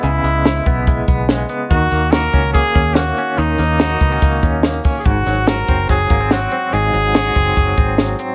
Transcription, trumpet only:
\new Staff \with { instrumentName = "Trumpet" } { \time 4/4 \key dis \phrygian \tempo 4 = 143 e'2~ e'8 r4. | fis'4 ais'4 gis'4 fis'4 | dis'2.~ \tuplet 3/2 { dis'8. r8 gis'16 } | fis'4 ais'4 gis'4 fis'4 |
gis'2.~ gis'8 r8 | }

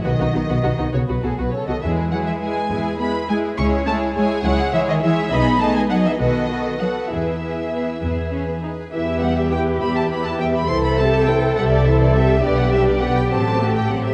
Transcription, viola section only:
\new Staff \with { instrumentName = "Viola section" } { \time 6/8 \key e \major \tempo 4. = 68 <b fis'>16 <b fis'>16 <b fis'>16 <b fis'>16 <b fis'>16 <b fis'>16 <b fis'>16 <b fis'>16 <b fis'>16 <b fis'>16 r16 <b fis'>16 | <gis e'>8 <gis e'>8 <gis e'>8 <gis e'>8 <gis e'>8 <gis e'>8 | <gis e'>8 <gis e'>8 <gis e'>8 <gis e'>8 <gis e'>8 <gis e'>8 | <b dis'>8 <b dis'>8 <b dis'>8 <b fis'>8 <b fis'>8 <b fis'>8 |
<b e'>8 <b e'>8 <b e'>8 b8 cis'16 b16 dis'8 | \key e \minor <e e'>8 <g b>8 <e e'>8 <g b>8 <e e'>8 <g b>8 | <e e'>8 <g c'>8 <e e'>8 <g c'>8 <e e'>8 <g c'>8 | <d b>8 <g d'>8 <d b>8 <fis c'>8 a8 <fis c'>8 | }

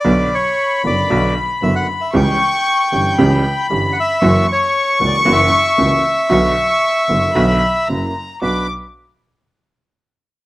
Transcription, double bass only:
\new Staff \with { instrumentName = "Double bass" } { \clef bass \time 4/4 \key b \minor \tempo 4 = 115 b,,8 r4 fis,,8 b,,8 r8 fis,,8 r8 | cis,8 r4 g,,8 cis,8 r8 g,,8 r8 | fis,,8 r4 cis,8 fis,,8 r8 cis,8 r8 | b,,8 r4 fis,,8 b,,8 r8 fis,,8 r8 |
b,,8 r2. r8 | }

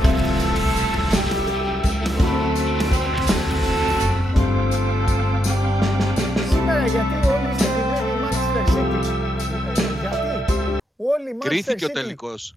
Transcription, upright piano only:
\new Staff \with { instrumentName = "Upright piano" } { \time 6/8 \key f \lydian \tempo 4. = 56 << { c4. r4. | d4. r4. | g,4. r4. | c4. r4. |
c4. r8 <a' d'' e''>8 <g' c''>16 <d' g'>16 | } \\ { <f c' g' a' e''>2. | <c' d' e' fis' b''>2. | <c' d' f' g' c''>2. | <c' d' ees' e' g' a'>2. |
<f c' e' g' a'>2. | } >> }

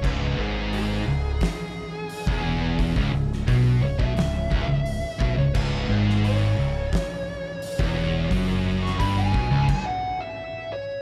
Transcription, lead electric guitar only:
\new Staff \with { instrumentName = "Lead electric guitar" } { \time 4/4 \key cis \minor \tempo 4 = 87 b'8 gis'8 gis'2. | r4. cis''16 e''2 cis''16 | b'8 gis'8 cis''2. | r8. cis'''16 b''16 gis''4 fis''8 e''8. cis''8 | }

